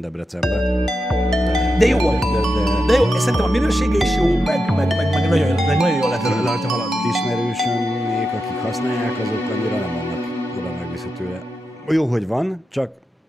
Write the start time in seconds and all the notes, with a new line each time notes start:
0.43 B1 F#3 B3 D4 D5
0.88 F#5
1.10 B1
1.33 E5
1.55 F#5
2.00 A5
2.22 B1 A3 B5
2.44 C#6
2.67 B5
2.90 C#6
3.01 B2
3.12 D6
3.34 B1 D6
4.01 F#1 C#4 F#5
4.46 A5
4.68 F#2
4.91 E5
5.13 F#5
5.58 G5
5.80 A5
6.03 B5
6.25 A5
6.47 B5
6.70 C#6
6.92 A5
7.15 F#5
7.59 B2 B3 D4 F#4 F#5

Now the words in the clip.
Debrecenben. De, De jó de, amúgy. De, de, de De jó, szerintem a minősége is jó, meg, meg, meg, meg, nagyon, meg nagyon jól lehet le rajta haladni. ismerősöm még, akik használják, azok annyira nem vannak oda megviszhetőre. Jó, hogy van, csak